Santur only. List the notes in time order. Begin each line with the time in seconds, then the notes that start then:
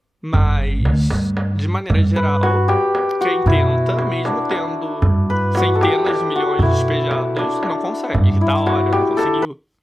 2.16 B4
2.43 F#4
2.68 G4
3.21 F#4
3.47 E4
4.26 D4
5.30 B4
5.57 F#4
5.75 A4
5.83 G4
6.35 F#4
6.62 E4
7.39 D4
8.41 E4
8.66 F#4
8.93 G4
9.17 A4